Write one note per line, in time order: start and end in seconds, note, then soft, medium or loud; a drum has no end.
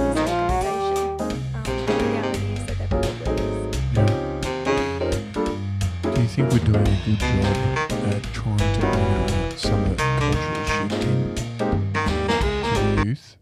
0.00 0.58 A#1 medium
0.00 0.15 C#3 medium
0.00 0.12 G#3 medium
0.00 0.12 C4 medium
0.00 0.12 C#4 medium
0.00 0.14 C#4 medium
0.00 0.12 D#4 medium
0.00 0.13 F4 medium
0.15 0.29 D#3 medium
0.15 0.30 D#4 medium
0.15 snare medium
0.26 0.51 F3 medium
0.26 0.52 F4 medium
0.26 snare soft
0.26 closed hi-hat medium
0.49 0.64 F#3 medium
0.49 0.65 F#4 loud
0.49 kick medium
0.49 open hi-hat soft
0.61 1.27 D#2 medium
0.61 1.19 G3 medium
0.61 1.20 G4 medium
0.61 kick soft
0.61 open hi-hat medium
0.96 cross-stick medium
0.96 closed hi-hat medium
1.18 1.30 G#3 medium
1.18 1.30 A#3 medium
1.18 1.30 C4 medium
1.18 1.30 D#4 medium
1.18 1.30 G#4 medium
1.18 open hi-hat soft
1.30 1.64 C2 medium
1.30 kick soft
1.30 ride medium
1.65 1.99 A#1 medium
1.65 1.86 C3 medium
1.65 kick soft
1.65 hi-hat pedal medium
1.65 ride medium
1.77 snare soft
1.87 2.20 C#3 medium
1.87 2.32 G#3 medium
1.87 2.32 A#3 medium
1.87 2.33 C4 medium
1.87 2.33 D#4 medium
1.87 2.33 G4 medium
1.87 snare soft
1.87 ride soft
1.99 2.34 G#1 medium
1.99 kick soft
1.99 ride medium
2.23 2.34 C3 medium
2.34 2.68 G1 medium
2.34 kick soft
2.34 hi-hat pedal medium
2.34 ride medium
2.56 ride soft
2.68 3.03 F#1 medium
2.68 kick soft
2.68 ride medium
2.91 3.03 F#3 medium
2.91 3.03 A#3 medium
2.91 3.03 C#4 medium
2.91 3.03 F4 medium
2.91 3.03 G#4 medium
2.91 kick medium
3.03 3.37 A#1 medium
3.03 kick soft
3.03 snare soft
3.03 hi-hat pedal medium
3.03 ride medium
3.25 3.71 F#3 medium
3.25 3.71 A3 medium
3.25 3.71 C4 medium
3.25 3.71 D#4 medium
3.25 3.71 G#4 medium
3.25 kick medium
3.25 ride soft
3.37 3.72 G#1 medium
3.37 kick soft
3.37 ride medium
3.73 4.07 C2 medium
3.73 kick soft
3.73 hi-hat pedal medium
3.73 ride medium
3.95 4.41 F3 medium
3.95 4.41 C4 medium
3.95 4.41 C#4 medium
3.95 4.41 D#4 medium
3.95 4.41 G4 medium
3.95 ride soft
4.07 4.41 C#2 medium
4.07 kick soft
4.07 ride medium
4.42 4.77 D#2 medium
4.42 4.65 C3 medium
4.42 kick soft
4.42 hi-hat pedal medium
4.42 ride medium
4.65 4.98 C#3 loud
4.65 4.77 F3 medium
4.65 4.77 C4 medium
4.65 4.77 C#4 medium
4.65 4.77 D#4 medium
4.65 4.77 G#4 medium
4.65 ride soft
4.77 5.11 F2 medium
4.77 kick soft
4.77 ride medium
5.00 5.12 C3 medium
5.00 5.11 F3 medium
5.00 5.12 C4 medium
5.00 5.11 C#4 medium
5.00 5.11 D#4 medium
5.00 5.12 A#4 medium
5.12 5.33 G#2 medium
5.12 kick soft
5.12 hi-hat pedal medium
5.12 ride medium
5.34 5.46 G3 medium
5.34 5.46 A#3 medium
5.34 5.46 D4 medium
5.34 5.46 F4 medium
5.34 5.47 A4 medium
5.34 muted upright bass stroke soft
5.34 ride soft
5.46 5.81 G2 medium
5.46 kick soft
5.46 ride medium
5.81 6.15 F2 medium
5.81 kick soft
5.81 hi-hat pedal medium
5.81 ride medium
6.03 6.15 F#3 medium
6.03 6.15 A#3 medium
6.03 6.15 C#4 medium
6.03 6.15 E4 medium
6.03 6.16 G#4 medium
6.03 ride soft
6.15 6.50 F#2 medium
6.15 kick soft
6.15 ride medium
6.39 6.50 F#3 medium
6.39 6.50 A#3 medium
6.39 6.50 C#4 medium
6.39 6.50 E4 medium
6.39 6.50 A#4 medium
6.50 6.85 E2 medium
6.50 snare soft
6.50 hi-hat pedal medium
6.62 mid tom medium
6.73 6.85 G#3 medium
6.73 6.85 A#3 medium
6.73 6.85 C4 medium
6.73 6.85 D#4 medium
6.73 6.85 F4 medium
6.73 floor tom medium
6.85 7.19 F2 medium
6.85 kick medium
6.85 crash medium
7.20 7.54 C#2 medium
7.20 7.42 B2 medium
7.20 kick soft
7.20 hi-hat pedal medium
7.20 ride medium
7.42 7.75 C3 medium
7.42 snare medium
7.42 ride soft
7.54 7.76 C2 medium
7.54 kick soft
7.54 ride medium
7.76 7.84 D#3 medium
7.76 muted upright bass stroke soft
7.89 8.23 A#1 medium
7.89 8.10 G#3 medium
7.89 8.11 A#3 medium
7.89 8.11 C4 medium
7.89 8.11 D#4 medium
7.89 8.11 G4 medium
7.89 kick soft
7.89 hi-hat pedal medium
7.89 ride medium
8.12 ride soft
8.23 8.58 A1 medium
8.23 kick soft
8.23 ride medium
8.58 8.93 G1 medium
8.58 8.82 E3 medium
8.58 kick soft
8.58 hi-hat pedal medium
8.58 ride medium
8.80 8.98 D#3 medium
8.80 9.27 G3 medium
8.80 9.27 B3 medium
8.80 9.27 C#4 medium
8.80 9.27 E4 medium
8.80 9.27 F#4 medium
8.80 ride soft
8.93 9.28 F#1 medium
8.93 9.30 E3 medium
8.93 kick soft
8.93 ride medium
9.16 kick medium
9.28 9.49 E1 medium
9.28 9.51 E3 medium
9.28 kick soft
9.28 hi-hat pedal medium
9.28 ride medium
9.51 muted upright bass stroke soft
9.51 ride soft
9.63 9.84 G#1 medium
9.63 9.84 G#3 medium
9.63 9.84 A#3 medium
9.63 9.84 C4 medium
9.63 9.84 D#4 medium
9.63 9.84 G4 medium
9.63 kick soft
9.63 ride medium
9.86 muted upright bass stroke soft
9.86 kick medium
9.98 10.32 C2 medium
9.98 10.19 D#3 medium
9.98 kick soft
9.98 hi-hat pedal medium
9.98 ride medium
10.20 10.36 D3 medium
10.20 ride soft
10.32 10.67 D#2 medium
10.32 10.68 D#3 medium
10.32 kick soft
10.32 ride medium
10.55 ride soft
10.67 11.01 G#2 medium
10.67 10.82 D#3 medium
10.67 kick soft
10.67 hi-hat pedal medium
10.67 ride medium
10.90 11.35 G#3 medium
10.90 11.35 A#3 medium
10.90 11.35 C4 medium
10.90 11.36 D#4 medium
10.90 11.35 F4 medium
10.90 snare medium
10.90 ride soft
11.02 11.23 C3 medium
11.02 kick soft
11.02 ride medium
11.25 muted upright bass stroke soft
11.36 11.71 A#2 medium
11.36 kick soft
11.36 hi-hat pedal medium
11.36 ride medium
11.59 11.71 G#3 medium
11.59 11.71 A#3 medium
11.59 11.71 C4 medium
11.59 11.71 D#4 medium
11.59 11.71 G4 medium
11.59 ride soft
11.72 12.06 G2 medium
11.72 mid tom medium
11.95 12.10 D#3 medium
11.95 high tom medium
12.05 12.40 D#2 medium
12.05 12.28 G3 medium
12.05 snare medium
12.05 hi-hat pedal medium
12.28 12.44 A#3 loud
12.28 snare medium
12.41 12.75 C#2 medium
12.41 12.64 G#3 medium
12.41 kick medium
12.41 crash medium
12.63 12.78 A#3 loud
12.63 snare soft
12.75 13.03 G#1 medium
12.75 12.96 F3 medium
12.75 12.96 G3 medium
12.75 12.96 G#3 soft
12.75 12.96 C4 medium
12.75 12.96 D#4 medium
12.75 12.97 G4 medium
12.75 kick soft
12.75 hi-hat pedal medium
12.75 ride medium
12.97 13.03 D#3 medium
12.97 kick medium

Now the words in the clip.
this organisation. Um, but the reality is that there probably is. Yeah. Do you think we're doing a good job at trying to bring uh, some of that cultural shift in uh, to the youth